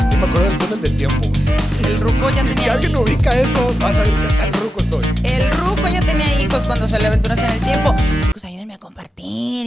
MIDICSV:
0, 0, Header, 1, 6, 480
1, 0, Start_track
1, 0, Key_signature, -3, "minor"
1, 0, Tempo, 491803
1, 114, Time_signature, 4, 2, 24, 8
1, 8119, End_track
2, 0, Start_track
2, 0, Title_t, "Soft synth lead"
2, 0, Program_c, 0, 80
2, 0, Note_on_c, 0, 79, 98
2, 113, Note_off_c, 0, 79, 0
2, 1440, Note_on_c, 0, 75, 95
2, 1548, Note_off_c, 0, 75, 0
2, 2510, Note_on_c, 0, 75, 91
2, 2593, Note_off_c, 0, 75, 0
2, 2641, Note_on_c, 0, 75, 79
2, 2714, Note_off_c, 0, 75, 0
2, 3713, Note_on_c, 0, 75, 87
2, 3794, Note_off_c, 0, 75, 0
2, 3834, Note_on_c, 0, 75, 80
2, 3910, Note_off_c, 0, 75, 0
2, 5281, Note_on_c, 0, 75, 93
2, 5389, Note_off_c, 0, 75, 0
2, 6353, Note_on_c, 0, 75, 94
2, 6434, Note_off_c, 0, 75, 0
2, 6484, Note_on_c, 0, 75, 80
2, 6555, Note_off_c, 0, 75, 0
2, 7196, Note_on_c, 0, 77, 92
2, 7306, Note_off_c, 0, 77, 0
2, 7436, Note_on_c, 0, 79, 99
2, 7792, Note_off_c, 0, 79, 0
2, 8119, End_track
3, 0, Start_track
3, 0, Title_t, "Tine electric piano"
3, 0, Program_c, 1, 4
3, 0, Note_on_c, 1, 58, 82
3, 0, Note_on_c, 1, 63, 73
3, 0, Note_on_c, 1, 72, 89
3, 1766, Note_off_c, 1, 72, 0
3, 1767, Note_off_c, 1, 58, 0
3, 1767, Note_off_c, 1, 63, 0
3, 1792, Note_on_c, 1, 58, 83
3, 1792, Note_on_c, 1, 63, 73
3, 1792, Note_on_c, 1, 72, 89
3, 3686, Note_off_c, 1, 58, 0
3, 3686, Note_off_c, 1, 63, 0
3, 3686, Note_off_c, 1, 72, 0
3, 5632, Note_on_c, 1, 55, 79
3, 5633, Note_on_c, 1, 63, 74
3, 5633, Note_on_c, 1, 74, 90
3, 7526, Note_off_c, 1, 55, 0
3, 7526, Note_off_c, 1, 63, 0
3, 7526, Note_off_c, 1, 74, 0
3, 7551, Note_on_c, 1, 74, 91
3, 7552, Note_on_c, 1, 55, 84
3, 7552, Note_on_c, 1, 63, 73
3, 8119, Note_off_c, 1, 55, 0
3, 8119, Note_off_c, 1, 63, 0
3, 8119, Note_off_c, 1, 74, 0
3, 8119, End_track
4, 0, Start_track
4, 0, Title_t, "Overdriven electric guitar"
4, 0, Program_c, 2, 29
4, 117, Note_on_c, 2, 48, 103
4, 229, Note_off_c, 2, 48, 0
4, 242, Note_on_c, 2, 48, 78
4, 344, Note_off_c, 2, 48, 0
4, 356, Note_on_c, 2, 48, 101
4, 451, Note_off_c, 2, 48, 0
4, 480, Note_on_c, 2, 51, 79
4, 532, Note_off_c, 2, 51, 0
4, 1070, Note_on_c, 2, 48, 84
4, 1129, Note_off_c, 2, 48, 0
4, 1436, Note_on_c, 2, 51, 79
4, 1524, Note_off_c, 2, 51, 0
4, 1791, Note_on_c, 2, 46, 107
4, 1913, Note_off_c, 2, 46, 0
4, 2029, Note_on_c, 2, 48, 105
4, 2145, Note_off_c, 2, 48, 0
4, 2158, Note_on_c, 2, 48, 78
4, 2260, Note_off_c, 2, 48, 0
4, 2272, Note_on_c, 2, 48, 101
4, 2368, Note_off_c, 2, 48, 0
4, 2398, Note_on_c, 2, 51, 75
4, 2451, Note_off_c, 2, 51, 0
4, 2993, Note_on_c, 2, 48, 84
4, 3051, Note_off_c, 2, 48, 0
4, 3359, Note_on_c, 2, 51, 77
4, 3445, Note_off_c, 2, 51, 0
4, 3471, Note_on_c, 2, 48, 86
4, 3530, Note_off_c, 2, 48, 0
4, 3713, Note_on_c, 2, 46, 76
4, 3827, Note_off_c, 2, 46, 0
4, 3837, Note_on_c, 2, 51, 73
4, 3938, Note_off_c, 2, 51, 0
4, 3950, Note_on_c, 2, 51, 99
4, 4066, Note_off_c, 2, 51, 0
4, 4079, Note_on_c, 2, 51, 78
4, 4178, Note_off_c, 2, 51, 0
4, 4190, Note_on_c, 2, 51, 102
4, 4287, Note_off_c, 2, 51, 0
4, 4317, Note_on_c, 2, 55, 76
4, 4370, Note_off_c, 2, 55, 0
4, 4914, Note_on_c, 2, 51, 82
4, 4971, Note_off_c, 2, 51, 0
4, 5275, Note_on_c, 2, 55, 78
4, 5364, Note_off_c, 2, 55, 0
4, 5632, Note_on_c, 2, 50, 100
4, 5753, Note_off_c, 2, 50, 0
4, 5872, Note_on_c, 2, 51, 102
4, 5986, Note_off_c, 2, 51, 0
4, 5999, Note_on_c, 2, 51, 78
4, 6102, Note_off_c, 2, 51, 0
4, 6114, Note_on_c, 2, 51, 99
4, 6209, Note_off_c, 2, 51, 0
4, 6243, Note_on_c, 2, 55, 78
4, 6293, Note_off_c, 2, 55, 0
4, 6833, Note_on_c, 2, 51, 83
4, 6891, Note_off_c, 2, 51, 0
4, 7197, Note_on_c, 2, 55, 78
4, 7285, Note_off_c, 2, 55, 0
4, 7550, Note_on_c, 2, 50, 101
4, 7672, Note_off_c, 2, 50, 0
4, 7792, Note_on_c, 2, 51, 102
4, 7907, Note_off_c, 2, 51, 0
4, 7916, Note_on_c, 2, 51, 80
4, 8022, Note_off_c, 2, 51, 0
4, 8034, Note_on_c, 2, 51, 106
4, 8119, Note_off_c, 2, 51, 0
4, 8119, End_track
5, 0, Start_track
5, 0, Title_t, "Fingered electric bass"
5, 0, Program_c, 3, 33
5, 111, Note_on_c, 3, 36, 101
5, 310, Note_off_c, 3, 36, 0
5, 831, Note_on_c, 3, 31, 97
5, 2238, Note_off_c, 3, 31, 0
5, 2272, Note_on_c, 3, 34, 93
5, 2719, Note_off_c, 3, 34, 0
5, 2751, Note_on_c, 3, 31, 102
5, 2988, Note_off_c, 3, 31, 0
5, 2994, Note_on_c, 3, 31, 96
5, 3191, Note_off_c, 3, 31, 0
5, 3231, Note_on_c, 3, 34, 89
5, 3918, Note_off_c, 3, 34, 0
5, 3954, Note_on_c, 3, 39, 97
5, 4151, Note_off_c, 3, 39, 0
5, 4674, Note_on_c, 3, 34, 98
5, 6080, Note_off_c, 3, 34, 0
5, 6112, Note_on_c, 3, 34, 94
5, 6559, Note_off_c, 3, 34, 0
5, 6590, Note_on_c, 3, 34, 99
5, 6825, Note_off_c, 3, 34, 0
5, 6831, Note_on_c, 3, 34, 95
5, 7030, Note_off_c, 3, 34, 0
5, 7072, Note_on_c, 3, 34, 92
5, 7759, Note_off_c, 3, 34, 0
5, 7790, Note_on_c, 3, 39, 102
5, 7989, Note_off_c, 3, 39, 0
5, 8119, End_track
6, 0, Start_track
6, 0, Title_t, "Drums"
6, 0, Note_on_c, 9, 36, 100
6, 4, Note_on_c, 9, 82, 67
6, 96, Note_off_c, 9, 36, 0
6, 101, Note_off_c, 9, 82, 0
6, 110, Note_on_c, 9, 42, 85
6, 112, Note_on_c, 9, 36, 109
6, 119, Note_on_c, 9, 82, 57
6, 208, Note_off_c, 9, 42, 0
6, 209, Note_off_c, 9, 36, 0
6, 217, Note_off_c, 9, 82, 0
6, 244, Note_on_c, 9, 82, 33
6, 342, Note_off_c, 9, 82, 0
6, 350, Note_on_c, 9, 42, 72
6, 352, Note_on_c, 9, 36, 99
6, 356, Note_on_c, 9, 62, 57
6, 357, Note_on_c, 9, 51, 81
6, 448, Note_off_c, 9, 42, 0
6, 450, Note_off_c, 9, 36, 0
6, 453, Note_off_c, 9, 62, 0
6, 454, Note_off_c, 9, 51, 0
6, 474, Note_on_c, 9, 63, 69
6, 478, Note_on_c, 9, 64, 85
6, 484, Note_on_c, 9, 82, 66
6, 572, Note_off_c, 9, 63, 0
6, 576, Note_off_c, 9, 64, 0
6, 582, Note_off_c, 9, 82, 0
6, 590, Note_on_c, 9, 38, 121
6, 590, Note_on_c, 9, 42, 92
6, 597, Note_on_c, 9, 39, 110
6, 597, Note_on_c, 9, 82, 52
6, 688, Note_off_c, 9, 38, 0
6, 688, Note_off_c, 9, 42, 0
6, 694, Note_off_c, 9, 39, 0
6, 694, Note_off_c, 9, 82, 0
6, 721, Note_on_c, 9, 82, 34
6, 819, Note_off_c, 9, 82, 0
6, 832, Note_on_c, 9, 42, 66
6, 836, Note_on_c, 9, 51, 85
6, 930, Note_off_c, 9, 42, 0
6, 933, Note_off_c, 9, 51, 0
6, 963, Note_on_c, 9, 82, 67
6, 1060, Note_off_c, 9, 82, 0
6, 1071, Note_on_c, 9, 42, 91
6, 1078, Note_on_c, 9, 82, 56
6, 1169, Note_off_c, 9, 42, 0
6, 1175, Note_off_c, 9, 82, 0
6, 1198, Note_on_c, 9, 42, 45
6, 1203, Note_on_c, 9, 82, 34
6, 1296, Note_off_c, 9, 42, 0
6, 1300, Note_off_c, 9, 82, 0
6, 1312, Note_on_c, 9, 42, 70
6, 1314, Note_on_c, 9, 63, 97
6, 1315, Note_on_c, 9, 51, 86
6, 1322, Note_on_c, 9, 64, 95
6, 1409, Note_off_c, 9, 42, 0
6, 1412, Note_off_c, 9, 63, 0
6, 1413, Note_off_c, 9, 51, 0
6, 1420, Note_off_c, 9, 64, 0
6, 1438, Note_on_c, 9, 36, 95
6, 1439, Note_on_c, 9, 82, 67
6, 1442, Note_on_c, 9, 62, 57
6, 1536, Note_off_c, 9, 36, 0
6, 1537, Note_off_c, 9, 82, 0
6, 1540, Note_off_c, 9, 62, 0
6, 1549, Note_on_c, 9, 38, 119
6, 1549, Note_on_c, 9, 46, 81
6, 1554, Note_on_c, 9, 39, 113
6, 1554, Note_on_c, 9, 82, 55
6, 1647, Note_off_c, 9, 38, 0
6, 1647, Note_off_c, 9, 46, 0
6, 1651, Note_off_c, 9, 39, 0
6, 1651, Note_off_c, 9, 82, 0
6, 1677, Note_on_c, 9, 38, 59
6, 1680, Note_on_c, 9, 82, 33
6, 1774, Note_off_c, 9, 38, 0
6, 1777, Note_off_c, 9, 82, 0
6, 1793, Note_on_c, 9, 42, 70
6, 1795, Note_on_c, 9, 51, 83
6, 1890, Note_off_c, 9, 42, 0
6, 1892, Note_off_c, 9, 51, 0
6, 1916, Note_on_c, 9, 63, 72
6, 1921, Note_on_c, 9, 51, 49
6, 1921, Note_on_c, 9, 82, 69
6, 1925, Note_on_c, 9, 62, 52
6, 2014, Note_off_c, 9, 63, 0
6, 2019, Note_off_c, 9, 51, 0
6, 2019, Note_off_c, 9, 82, 0
6, 2023, Note_off_c, 9, 62, 0
6, 2032, Note_on_c, 9, 42, 87
6, 2033, Note_on_c, 9, 36, 108
6, 2034, Note_on_c, 9, 82, 54
6, 2130, Note_off_c, 9, 36, 0
6, 2130, Note_off_c, 9, 42, 0
6, 2132, Note_off_c, 9, 82, 0
6, 2157, Note_on_c, 9, 63, 60
6, 2163, Note_on_c, 9, 82, 31
6, 2255, Note_off_c, 9, 63, 0
6, 2260, Note_off_c, 9, 82, 0
6, 2272, Note_on_c, 9, 62, 59
6, 2273, Note_on_c, 9, 36, 99
6, 2274, Note_on_c, 9, 42, 72
6, 2274, Note_on_c, 9, 51, 81
6, 2369, Note_off_c, 9, 62, 0
6, 2371, Note_off_c, 9, 36, 0
6, 2372, Note_off_c, 9, 42, 0
6, 2372, Note_off_c, 9, 51, 0
6, 2393, Note_on_c, 9, 63, 64
6, 2403, Note_on_c, 9, 82, 66
6, 2406, Note_on_c, 9, 64, 78
6, 2491, Note_off_c, 9, 63, 0
6, 2500, Note_off_c, 9, 82, 0
6, 2503, Note_off_c, 9, 64, 0
6, 2513, Note_on_c, 9, 38, 125
6, 2513, Note_on_c, 9, 42, 89
6, 2517, Note_on_c, 9, 39, 108
6, 2517, Note_on_c, 9, 82, 50
6, 2610, Note_off_c, 9, 38, 0
6, 2610, Note_off_c, 9, 42, 0
6, 2615, Note_off_c, 9, 39, 0
6, 2615, Note_off_c, 9, 82, 0
6, 2640, Note_on_c, 9, 42, 45
6, 2644, Note_on_c, 9, 82, 33
6, 2738, Note_off_c, 9, 42, 0
6, 2741, Note_off_c, 9, 82, 0
6, 2752, Note_on_c, 9, 42, 69
6, 2756, Note_on_c, 9, 51, 82
6, 2850, Note_off_c, 9, 42, 0
6, 2854, Note_off_c, 9, 51, 0
6, 2881, Note_on_c, 9, 82, 62
6, 2978, Note_off_c, 9, 82, 0
6, 2990, Note_on_c, 9, 64, 77
6, 2993, Note_on_c, 9, 42, 89
6, 2998, Note_on_c, 9, 82, 54
6, 3087, Note_off_c, 9, 64, 0
6, 3090, Note_off_c, 9, 42, 0
6, 3096, Note_off_c, 9, 82, 0
6, 3119, Note_on_c, 9, 36, 95
6, 3122, Note_on_c, 9, 51, 50
6, 3122, Note_on_c, 9, 82, 33
6, 3216, Note_off_c, 9, 36, 0
6, 3219, Note_off_c, 9, 51, 0
6, 3219, Note_off_c, 9, 82, 0
6, 3231, Note_on_c, 9, 42, 71
6, 3233, Note_on_c, 9, 64, 85
6, 3237, Note_on_c, 9, 51, 81
6, 3329, Note_off_c, 9, 42, 0
6, 3330, Note_off_c, 9, 64, 0
6, 3335, Note_off_c, 9, 51, 0
6, 3359, Note_on_c, 9, 38, 40
6, 3363, Note_on_c, 9, 82, 63
6, 3456, Note_off_c, 9, 38, 0
6, 3461, Note_off_c, 9, 82, 0
6, 3472, Note_on_c, 9, 38, 116
6, 3472, Note_on_c, 9, 42, 87
6, 3475, Note_on_c, 9, 39, 113
6, 3475, Note_on_c, 9, 82, 53
6, 3570, Note_off_c, 9, 38, 0
6, 3570, Note_off_c, 9, 42, 0
6, 3572, Note_off_c, 9, 39, 0
6, 3572, Note_off_c, 9, 82, 0
6, 3599, Note_on_c, 9, 38, 57
6, 3602, Note_on_c, 9, 82, 33
6, 3697, Note_off_c, 9, 38, 0
6, 3699, Note_off_c, 9, 82, 0
6, 3716, Note_on_c, 9, 51, 82
6, 3717, Note_on_c, 9, 42, 70
6, 3814, Note_off_c, 9, 42, 0
6, 3814, Note_off_c, 9, 51, 0
6, 3840, Note_on_c, 9, 36, 98
6, 3842, Note_on_c, 9, 82, 65
6, 3937, Note_off_c, 9, 36, 0
6, 3939, Note_off_c, 9, 82, 0
6, 3953, Note_on_c, 9, 36, 106
6, 3954, Note_on_c, 9, 42, 85
6, 3955, Note_on_c, 9, 82, 52
6, 4051, Note_off_c, 9, 36, 0
6, 4051, Note_off_c, 9, 42, 0
6, 4052, Note_off_c, 9, 82, 0
6, 4080, Note_on_c, 9, 82, 30
6, 4178, Note_off_c, 9, 82, 0
6, 4192, Note_on_c, 9, 62, 61
6, 4193, Note_on_c, 9, 36, 99
6, 4194, Note_on_c, 9, 42, 71
6, 4194, Note_on_c, 9, 51, 80
6, 4289, Note_off_c, 9, 62, 0
6, 4291, Note_off_c, 9, 36, 0
6, 4291, Note_off_c, 9, 51, 0
6, 4292, Note_off_c, 9, 42, 0
6, 4316, Note_on_c, 9, 63, 62
6, 4322, Note_on_c, 9, 82, 63
6, 4329, Note_on_c, 9, 64, 78
6, 4413, Note_off_c, 9, 63, 0
6, 4420, Note_off_c, 9, 82, 0
6, 4427, Note_off_c, 9, 64, 0
6, 4433, Note_on_c, 9, 39, 104
6, 4433, Note_on_c, 9, 82, 50
6, 4435, Note_on_c, 9, 38, 119
6, 4435, Note_on_c, 9, 42, 91
6, 4531, Note_off_c, 9, 39, 0
6, 4531, Note_off_c, 9, 82, 0
6, 4532, Note_off_c, 9, 38, 0
6, 4532, Note_off_c, 9, 42, 0
6, 4560, Note_on_c, 9, 82, 32
6, 4657, Note_off_c, 9, 82, 0
6, 4674, Note_on_c, 9, 51, 83
6, 4677, Note_on_c, 9, 42, 67
6, 4772, Note_off_c, 9, 51, 0
6, 4774, Note_off_c, 9, 42, 0
6, 4802, Note_on_c, 9, 82, 61
6, 4899, Note_off_c, 9, 82, 0
6, 4915, Note_on_c, 9, 42, 90
6, 4915, Note_on_c, 9, 82, 52
6, 5012, Note_off_c, 9, 42, 0
6, 5013, Note_off_c, 9, 82, 0
6, 5041, Note_on_c, 9, 42, 44
6, 5042, Note_on_c, 9, 82, 32
6, 5139, Note_off_c, 9, 42, 0
6, 5140, Note_off_c, 9, 82, 0
6, 5153, Note_on_c, 9, 64, 89
6, 5154, Note_on_c, 9, 51, 84
6, 5156, Note_on_c, 9, 63, 83
6, 5157, Note_on_c, 9, 42, 72
6, 5250, Note_off_c, 9, 64, 0
6, 5252, Note_off_c, 9, 51, 0
6, 5254, Note_off_c, 9, 63, 0
6, 5255, Note_off_c, 9, 42, 0
6, 5280, Note_on_c, 9, 36, 94
6, 5282, Note_on_c, 9, 82, 63
6, 5286, Note_on_c, 9, 62, 60
6, 5378, Note_off_c, 9, 36, 0
6, 5380, Note_off_c, 9, 82, 0
6, 5383, Note_off_c, 9, 62, 0
6, 5395, Note_on_c, 9, 39, 108
6, 5395, Note_on_c, 9, 82, 52
6, 5397, Note_on_c, 9, 38, 117
6, 5397, Note_on_c, 9, 46, 79
6, 5492, Note_off_c, 9, 39, 0
6, 5492, Note_off_c, 9, 82, 0
6, 5495, Note_off_c, 9, 38, 0
6, 5495, Note_off_c, 9, 46, 0
6, 5522, Note_on_c, 9, 38, 59
6, 5522, Note_on_c, 9, 82, 30
6, 5619, Note_off_c, 9, 38, 0
6, 5620, Note_off_c, 9, 82, 0
6, 5635, Note_on_c, 9, 42, 69
6, 5636, Note_on_c, 9, 51, 85
6, 5733, Note_off_c, 9, 42, 0
6, 5734, Note_off_c, 9, 51, 0
6, 5762, Note_on_c, 9, 51, 49
6, 5762, Note_on_c, 9, 62, 52
6, 5762, Note_on_c, 9, 82, 61
6, 5767, Note_on_c, 9, 63, 62
6, 5860, Note_off_c, 9, 51, 0
6, 5860, Note_off_c, 9, 62, 0
6, 5860, Note_off_c, 9, 82, 0
6, 5865, Note_off_c, 9, 63, 0
6, 5873, Note_on_c, 9, 36, 108
6, 5873, Note_on_c, 9, 82, 53
6, 5874, Note_on_c, 9, 42, 86
6, 5971, Note_off_c, 9, 36, 0
6, 5971, Note_off_c, 9, 82, 0
6, 5972, Note_off_c, 9, 42, 0
6, 6002, Note_on_c, 9, 82, 31
6, 6010, Note_on_c, 9, 63, 59
6, 6100, Note_off_c, 9, 82, 0
6, 6108, Note_off_c, 9, 63, 0
6, 6112, Note_on_c, 9, 36, 99
6, 6112, Note_on_c, 9, 42, 71
6, 6114, Note_on_c, 9, 51, 84
6, 6114, Note_on_c, 9, 62, 69
6, 6210, Note_off_c, 9, 36, 0
6, 6210, Note_off_c, 9, 42, 0
6, 6211, Note_off_c, 9, 51, 0
6, 6211, Note_off_c, 9, 62, 0
6, 6240, Note_on_c, 9, 82, 60
6, 6242, Note_on_c, 9, 63, 65
6, 6247, Note_on_c, 9, 64, 70
6, 6338, Note_off_c, 9, 82, 0
6, 6339, Note_off_c, 9, 63, 0
6, 6345, Note_off_c, 9, 64, 0
6, 6353, Note_on_c, 9, 38, 117
6, 6353, Note_on_c, 9, 42, 95
6, 6355, Note_on_c, 9, 39, 101
6, 6355, Note_on_c, 9, 82, 48
6, 6451, Note_off_c, 9, 38, 0
6, 6451, Note_off_c, 9, 42, 0
6, 6453, Note_off_c, 9, 39, 0
6, 6453, Note_off_c, 9, 82, 0
6, 6478, Note_on_c, 9, 42, 46
6, 6481, Note_on_c, 9, 82, 32
6, 6576, Note_off_c, 9, 42, 0
6, 6579, Note_off_c, 9, 82, 0
6, 6593, Note_on_c, 9, 42, 69
6, 6595, Note_on_c, 9, 51, 86
6, 6691, Note_off_c, 9, 42, 0
6, 6693, Note_off_c, 9, 51, 0
6, 6720, Note_on_c, 9, 82, 63
6, 6818, Note_off_c, 9, 82, 0
6, 6832, Note_on_c, 9, 82, 53
6, 6834, Note_on_c, 9, 42, 91
6, 6930, Note_off_c, 9, 82, 0
6, 6931, Note_off_c, 9, 42, 0
6, 6959, Note_on_c, 9, 36, 96
6, 6959, Note_on_c, 9, 51, 50
6, 6959, Note_on_c, 9, 82, 32
6, 7056, Note_off_c, 9, 36, 0
6, 7057, Note_off_c, 9, 51, 0
6, 7057, Note_off_c, 9, 82, 0
6, 7072, Note_on_c, 9, 51, 84
6, 7073, Note_on_c, 9, 42, 72
6, 7080, Note_on_c, 9, 64, 90
6, 7169, Note_off_c, 9, 51, 0
6, 7170, Note_off_c, 9, 42, 0
6, 7178, Note_off_c, 9, 64, 0
6, 7197, Note_on_c, 9, 82, 63
6, 7198, Note_on_c, 9, 38, 40
6, 7294, Note_off_c, 9, 82, 0
6, 7296, Note_off_c, 9, 38, 0
6, 7311, Note_on_c, 9, 38, 117
6, 7311, Note_on_c, 9, 39, 106
6, 7311, Note_on_c, 9, 42, 88
6, 7311, Note_on_c, 9, 82, 52
6, 7409, Note_off_c, 9, 38, 0
6, 7409, Note_off_c, 9, 39, 0
6, 7409, Note_off_c, 9, 42, 0
6, 7409, Note_off_c, 9, 82, 0
6, 7437, Note_on_c, 9, 38, 58
6, 7439, Note_on_c, 9, 82, 32
6, 7535, Note_off_c, 9, 38, 0
6, 7536, Note_off_c, 9, 82, 0
6, 7552, Note_on_c, 9, 42, 68
6, 7555, Note_on_c, 9, 51, 83
6, 7650, Note_off_c, 9, 42, 0
6, 7653, Note_off_c, 9, 51, 0
6, 7677, Note_on_c, 9, 36, 96
6, 7679, Note_on_c, 9, 82, 63
6, 7774, Note_off_c, 9, 36, 0
6, 7776, Note_off_c, 9, 82, 0
6, 7790, Note_on_c, 9, 36, 112
6, 7790, Note_on_c, 9, 42, 85
6, 7793, Note_on_c, 9, 82, 53
6, 7887, Note_off_c, 9, 42, 0
6, 7888, Note_off_c, 9, 36, 0
6, 7890, Note_off_c, 9, 82, 0
6, 7918, Note_on_c, 9, 82, 31
6, 8015, Note_off_c, 9, 82, 0
6, 8030, Note_on_c, 9, 42, 71
6, 8031, Note_on_c, 9, 36, 100
6, 8031, Note_on_c, 9, 51, 88
6, 8037, Note_on_c, 9, 62, 62
6, 8119, Note_off_c, 9, 36, 0
6, 8119, Note_off_c, 9, 42, 0
6, 8119, Note_off_c, 9, 51, 0
6, 8119, Note_off_c, 9, 62, 0
6, 8119, End_track
0, 0, End_of_file